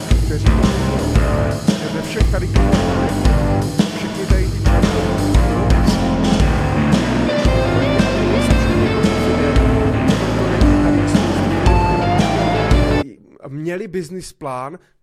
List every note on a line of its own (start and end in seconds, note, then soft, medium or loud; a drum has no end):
0.11 muted overdriven electric guitar stroke medium
0.11 muted picked electric bass stroke soft
0.11 kick loud
0.11 open hi-hat medium
0.46 0.62 D1 medium
0.46 0.61 D2 medium
0.46 kick loud
0.46 open hi-hat medium
0.62 0.97 C2 medium
0.62 0.97 C3 medium
0.62 snare loud
0.62 open hi-hat medium
0.98 1.15 D1 medium
0.98 1.12 D2 medium
0.98 open hi-hat medium
1.15 1.49 D1 medium
1.15 1.50 D2 loud
1.15 kick medium
1.15 open hi-hat medium
1.51 open hi-hat medium
1.67 snare loud
1.67 open hi-hat medium
2.04 open hi-hat medium
2.20 muted picked electric bass stroke soft
2.20 muted overdriven electric guitar stroke medium
2.20 kick loud
2.20 open hi-hat medium
2.55 2.72 G1 medium
2.55 2.72 G2 loud
2.55 kick loud
2.55 open hi-hat medium
2.72 3.06 F1 medium
2.72 3.07 F2 medium
2.72 snare loud
2.72 open hi-hat medium
3.08 3.24 G1 medium
3.08 3.22 G2 medium
3.08 open hi-hat medium
3.24 3.59 G1 loud
3.24 3.60 G2 medium
3.24 kick loud
3.24 open hi-hat medium
3.62 open hi-hat medium
3.78 snare loud
3.78 open hi-hat medium
4.15 open hi-hat medium
4.30 muted picked electric bass stroke soft
4.30 muted overdriven electric guitar stroke medium
4.30 kick loud
4.30 open hi-hat medium
4.66 4.82 G1 medium
4.66 4.82 G2 medium
4.66 kick loud
4.66 open hi-hat medium
4.82 5.16 F1 loud
4.82 5.17 F2 medium
4.82 snare loud
4.82 open hi-hat medium
5.17 5.34 G1 medium
5.17 5.32 G2 medium
5.17 open hi-hat medium
5.34 5.68 A#1 loud
5.34 5.69 A#2 loud
5.34 kick loud
5.34 open hi-hat medium
5.70 6.36 F1 medium
5.70 6.39 F2 loud
5.70 kick loud
5.70 open hi-hat medium
5.87 snare loud
5.87 open hi-hat medium
6.23 snare medium
6.32 snare medium
6.40 6.72 D2 medium
6.40 6.91 D2 medium
6.40 6.73 A2 medium
6.40 kick loud
6.40 open hi-hat medium
6.75 6.91 D2 medium
6.75 6.91 A2 medium
6.92 7.26 B1 medium
6.92 7.25 D2 medium
6.92 7.26 B2 medium
6.92 snare loud
6.92 open hi-hat medium
7.28 7.44 D2 medium
7.28 7.44 B2 medium
7.28 7.46 D5 medium
7.28 muted picked electric bass stroke soft
7.38 snare soft
7.45 7.97 A1 medium
7.45 7.78 D2 medium
7.45 7.78 C3 medium
7.45 7.64 C5 medium
7.45 kick loud
7.45 open hi-hat medium
7.65 7.81 F4 medium
7.81 7.97 D2 medium
7.81 7.97 C3 medium
7.81 7.98 D5 medium
7.97 8.49 G1 medium
7.97 8.31 D2 medium
7.97 8.31 B2 medium
7.97 8.16 C5 medium
7.97 snare loud
7.97 open hi-hat medium
8.15 8.33 F4 medium
8.34 8.49 D2 medium
8.34 8.50 B2 medium
8.34 8.51 D5 medium
8.50 9.02 F#1 medium
8.50 8.83 D2 medium
8.50 8.83 A2 medium
8.50 8.68 C5 medium
8.50 kick loud
8.50 open hi-hat medium
8.70 8.86 F4 medium
8.86 9.02 D2 medium
8.86 9.02 A2 medium
8.86 9.88 A4 loud
9.03 9.55 E1 medium
9.03 9.36 D2 medium
9.03 9.36 B2 medium
9.03 snare loud
9.03 open hi-hat medium
9.39 9.54 D2 medium
9.39 9.55 B2 medium
9.56 10.07 D1 medium
9.56 9.88 D2 medium
9.56 9.89 C3 medium
9.56 kick loud
9.56 open hi-hat medium
9.93 10.07 D2 medium
9.93 10.08 C3 medium
10.08 10.60 A1 medium
10.08 10.41 D2 medium
10.08 10.42 B2 medium
10.08 snare loud
10.08 open hi-hat medium
10.45 10.60 D2 medium
10.45 10.60 B2 medium
10.61 11.12 G1 medium
10.61 10.94 G2 medium
10.61 10.94 D3 medium
10.61 kick loud
10.61 open hi-hat medium
10.98 11.13 G2 medium
10.98 11.13 D3 medium
11.13 11.65 F#1 medium
11.13 11.46 G2 medium
11.13 11.46 E3 medium
11.13 snare loud
11.13 open hi-hat medium
11.50 11.65 G2 medium
11.50 11.65 E3 medium
11.66 12.17 G1 medium
11.66 11.99 G2 medium
11.66 11.99 F3 medium
11.66 12.01 A5 medium
11.66 kick loud
11.66 open hi-hat medium
12.02 12.18 G2 medium
12.02 12.18 F3 medium
12.02 12.19 F5 medium
12.18 12.70 A1 medium
12.18 12.51 G2 medium
12.18 12.52 E3 medium
12.18 12.37 G5 medium
12.18 snare loud
12.18 open hi-hat medium
12.39 12.55 F5 medium
12.55 12.70 G2 medium
12.55 12.70 E3 medium
12.55 12.71 A4 medium
12.71 13.03 B1 medium
12.71 13.03 G2 medium
12.71 13.03 D3 medium
12.71 12.90 D5 medium
12.71 kick loud
12.71 open hi-hat medium
12.91 13.03 A4 medium